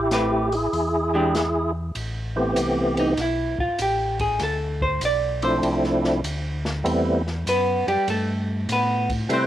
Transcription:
0.00 0.69 A1 medium
0.00 0.49 E4 medium
0.00 0.54 G4 medium
0.11 0.49 A3 medium
0.11 0.49 C4 medium
0.11 0.49 G4 medium
0.11 0.49 B4 medium
0.11 snare medium
0.11 closed hi-hat medium
0.52 1.72 E4 medium
0.52 1.71 G#4 medium
0.52 open hi-hat soft
0.73 1.92 E2 medium
0.73 open hi-hat soft
1.14 1.32 E3 medium
1.14 1.33 G#3 medium
1.14 1.33 D4 medium
1.14 1.33 G4 medium
1.35 snare medium
1.35 closed hi-hat medium
1.95 2.55 A1 medium
1.95 ride medium
2.36 3.14 E3 medium
2.36 3.14 A3 medium
2.36 3.14 B3 medium
2.36 3.14 C4 medium
2.36 3.14 G4 medium
2.56 3.16 C2 medium
2.56 hi-hat pedal medium
2.56 ride medium
2.97 3.19 D#4 medium
2.97 ride soft
3.17 3.56 B1 medium
3.17 snare soft
3.17 ride medium
3.21 3.60 E4 medium
3.58 3.69 B1 soft
3.58 3.80 F4 medium
3.58 kick medium
3.79 4.39 A1 medium
3.79 4.20 G4 medium
3.79 hi-hat pedal medium
3.79 ride medium
4.19 4.40 G#4 medium
4.19 kick soft
4.19 ride soft
4.40 5.00 D2 medium
4.40 4.82 A4 medium
4.40 snare soft
4.40 ride medium
4.81 5.02 C5 medium
4.81 kick medium
5.01 5.61 B1 medium
5.01 5.43 D5 loud
5.01 hi-hat pedal soft
5.01 ride medium
5.42 6.20 F3 medium
5.42 6.20 A3 medium
5.42 6.20 C4 medium
5.42 6.21 D4 medium
5.42 6.21 E4 medium
5.42 6.83 C5 medium
5.42 ride soft
5.62 6.22 C2 medium
5.62 ride medium
5.84 snare soft
6.04 snare soft
6.23 6.83 D2 medium
6.23 hi-hat pedal medium
6.23 ride medium
6.65 snare medium
6.84 7.45 E2 medium
6.84 7.22 G3 medium
6.84 7.22 A3 medium
6.84 7.22 B3 medium
6.84 7.22 C4 medium
6.84 7.22 E4 medium
6.84 ride medium
7.27 snare soft
7.46 7.85 F#2 medium
7.46 7.88 B3 medium
7.46 7.87 B4 medium
7.46 hi-hat pedal medium
7.46 ride medium
7.87 7.97 F#2 soft
7.87 8.08 G3 medium
7.87 8.08 G4 medium
7.87 ride soft
8.07 8.67 G2 medium
8.07 8.66 A3 medium
8.07 8.66 A4 medium
8.07 ride medium
8.69 9.28 A2 medium
8.69 9.10 B3 medium
8.69 9.10 B4 medium
8.69 hi-hat pedal medium
8.69 ride medium
9.09 kick medium
9.09 ride medium
9.29 9.47 C3 medium
9.29 9.47 G3 medium
9.29 9.47 A3 medium
9.29 9.47 E4 medium
9.29 9.47 B4 medium
9.29 9.47 C5 medium
9.29 ride medium
9.33 9.47 C4 medium
9.33 9.47 C5 medium

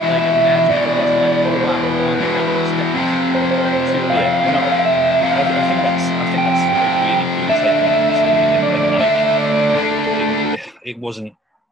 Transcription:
0.00 0.66 E2 medium
0.00 0.66 B2 loud
0.00 0.67 E3 loud
0.00 0.10 E5 loud
0.10 0.18 E5 medium
0.18 0.26 E5 medium
0.26 0.33 E5 medium
0.33 0.40 E5 medium
0.41 0.49 E5 medium
0.49 0.56 E5 medium
0.56 0.64 E5 medium
0.64 0.72 E5 medium
0.69 2.17 E2 loud
0.69 2.18 B2 loud
0.69 2.19 E3 medium
0.69 0.77 D5 loud
0.77 0.85 D5 medium
0.85 0.93 D5 medium
0.93 1.01 D5 medium
1.01 1.09 D5 loud
1.10 1.16 D5 medium
1.16 1.24 D5 medium
1.26 1.32 D5 medium
1.32 1.40 D5 medium
1.45 1.53 C5 medium
1.53 1.60 C5 medium
1.60 1.68 C5 medium
1.68 1.76 C5 medium
1.76 1.83 C5 medium
1.83 1.90 B4 medium
1.90 1.98 B4 medium
2.00 2.08 B4 medium
2.08 2.15 B4 medium
2.15 2.92 E2 medium
2.15 2.23 B4 medium
2.20 2.93 B2 medium
2.20 2.94 E3 medium
2.20 2.31 B4 medium
2.31 2.39 B4 medium
2.40 2.48 B4 medium
2.48 2.55 B4 medium
2.56 2.64 B4 medium
2.94 4.44 F2 medium
2.94 4.44 C3 medium
2.94 4.46 F3 loud
3.35 3.42 C5 loud
3.42 3.50 C5 medium
3.51 3.58 C5 medium
3.58 3.65 C5 medium
3.65 3.73 C5 medium
3.73 3.80 C5 medium
3.81 3.88 C5 medium
3.89 3.94 C5 medium
3.94 4.02 C5 medium
4.04 4.11 C5 medium
4.10 4.17 F5 loud
4.17 4.25 F5 medium
4.25 4.33 F5 loud
4.33 4.40 F5 medium
4.40 4.48 F5 loud
4.44 5.21 F2 medium
4.44 5.19 C3 medium
4.44 5.24 F3 medium
4.48 4.55 F5 medium
4.55 4.62 F5 loud
4.62 4.70 F5 medium
4.72 4.79 F5 medium
4.79 4.85 F5 medium
4.85 4.94 E5 medium
4.95 5.02 E5 medium
5.02 5.11 E5 medium
5.12 5.20 E5 medium
5.21 6.72 F2 medium
5.21 6.71 C3 loud
5.21 6.75 F3 loud
5.21 5.31 F5 loud
5.32 5.39 F5 medium
5.39 5.46 F5 medium
5.46 5.54 F5 medium
5.54 5.62 F5 loud
5.63 5.69 F5 medium
5.70 5.77 F5 medium
5.79 5.85 F5 medium
5.85 5.93 F5 medium
6.38 6.45 G5 loud
6.46 6.53 G5 medium
6.53 6.61 G5 loud
6.61 6.69 G5 loud
6.69 10.22 F2 medium
6.69 6.77 G5 loud
6.74 7.46 C3 medium
6.74 7.49 F3 medium
6.74 6.85 G5 loud
6.86 6.92 G5 loud
6.93 7.01 G5 medium
7.02 7.09 G5 loud
7.09 7.17 G5 medium
7.48 8.97 D3 medium
7.48 8.98 A3 medium
7.48 8.98 D4 loud
7.48 7.56 E5 loud
7.57 7.63 E5 medium
7.64 7.71 E5 loud
7.72 7.78 E5 medium
7.79 7.86 E5 loud
7.87 7.93 E5 medium
7.93 8.01 E5 loud
8.02 8.09 E5 medium
8.09 8.16 E5 medium
8.17 8.24 E5 medium
8.25 8.34 E5 loud
8.34 8.41 E5 medium
8.42 8.49 E5 loud
8.49 8.58 E5 medium
8.63 8.69 D5 loud
8.70 8.76 D5 medium
8.77 8.83 D5 loud
8.83 8.89 D5 medium
8.90 8.97 D5 medium
8.99 9.72 D3 medium
8.99 9.73 A3 loud
8.99 9.74 D4 medium
8.99 9.08 E5 loud
9.08 9.15 E5 medium
9.15 9.23 E5 medium
9.24 9.31 E5 medium
9.31 9.38 E5 medium
9.38 9.46 D5 medium
9.46 9.52 D5 medium
9.52 9.60 D5 medium
9.61 9.69 D5 medium
9.70 9.77 D5 medium
9.74 10.57 D3 medium
9.74 10.57 A3 loud
9.74 10.57 D4 loud
9.74 9.82 A4 loud
9.83 9.90 A4 medium
9.92 9.99 A4 medium
9.99 10.06 A4 medium
10.07 10.14 A4 medium
10.14 10.21 A4 medium
10.21 10.29 A4 medium
10.30 10.38 A4 medium
10.38 10.45 A4 medium
10.46 10.53 A4 medium
10.53 10.57 A4 medium

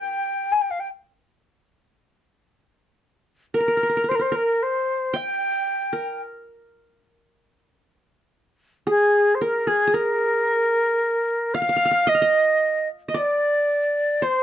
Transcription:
0.00 0.14 A#4 medium
0.00 0.53 G5 medium
0.00 0.66 G5 medium
0.52 0.63 G#5 medium
0.61 0.72 G5 medium
0.71 0.81 F5 medium
0.80 0.88 G5 medium
3.54 3.60 A#4 medium
3.54 4.10 A#4 medium
3.60 3.68 A#4 soft
3.68 3.77 A#4 soft
3.77 3.83 A#4 soft
3.83 3.89 A#4 soft
3.89 3.96 A#4 soft
3.97 4.04 A#4 soft
4.04 4.11 A#4 soft
4.09 4.19 A#4 soft
4.09 4.17 C5 medium
4.15 4.23 A#4 medium
4.19 4.31 A#4 soft
4.19 4.37 C5 medium
4.32 5.45 A#4 medium
4.32 4.64 A#4 medium
4.63 5.18 C5 medium
5.14 5.96 G5 medium
5.14 6.22 G5 medium
5.93 7.06 A#4 medium
8.87 9.67 G#4 medium
8.87 9.36 G#4 medium
9.35 9.44 C5 medium
9.41 9.94 A#4 medium
9.41 9.69 A#4 medium
9.67 9.87 G#4 medium
9.67 9.95 G#4 medium
9.87 11.09 G#4 medium
9.94 11.56 A#4 medium
9.94 11.59 A#4 medium
11.54 11.61 F5 medium
11.54 12.10 F5 medium
11.62 11.69 F5 medium
11.69 11.76 F5 medium
11.77 11.85 F5 medium
11.85 11.91 F5 medium
11.91 12.14 F5 medium
12.07 12.21 D#5 medium
12.07 12.88 D#5 loud
12.15 13.03 F5 medium
12.22 13.08 D#5 medium
13.08 13.18 D#5 medium
13.08 13.20 D#5 medium
13.14 14.24 D5 medium
13.14 14.25 D5 medium
14.22 14.43 C5 medium

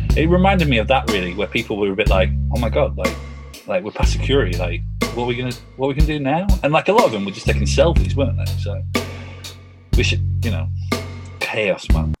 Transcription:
0.10 2.02 C#2 medium
0.10 kick loud
0.10 closed hi-hat medium
0.59 closed hi-hat medium
1.08 cross-stick medium
1.08 closed hi-hat medium
1.57 closed hi-hat medium
2.06 3.50 C#2 medium
2.06 kick medium
2.06 closed hi-hat medium
2.56 closed hi-hat medium
3.04 cross-stick medium
3.04 closed hi-hat medium
3.54 closed hi-hat medium
4.03 7.43 G#1 medium
4.03 kick loud
4.03 closed hi-hat medium
4.53 closed hi-hat medium
5.01 cross-stick loud
5.01 closed hi-hat medium
5.51 closed hi-hat medium
6.00 kick medium
6.00 closed hi-hat medium
6.49 kick medium
6.49 closed hi-hat medium
6.98 cross-stick medium
6.98 closed hi-hat medium
7.47 7.93 C#2 medium
7.47 closed hi-hat medium
7.96 9.89 F#1 medium
7.96 kick loud
7.96 closed hi-hat medium
8.46 closed hi-hat medium
8.94 cross-stick loud
8.94 closed hi-hat medium
9.44 closed hi-hat medium
9.93 11.37 F#1 medium
9.93 kick medium
9.93 closed hi-hat medium
10.43 closed hi-hat medium
10.92 cross-stick medium
10.92 closed hi-hat medium
11.41 closed hi-hat medium
11.90 12.14 D#2 medium
11.90 kick loud
11.90 closed hi-hat medium

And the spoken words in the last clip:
It reminded me of that really, where people were a bit like, oh my God, like, like we're past security, like, what are we gonna what are we gonna do now? And like a lot of them were just taking selfies, weren't they? So we should, you know, chaos, man.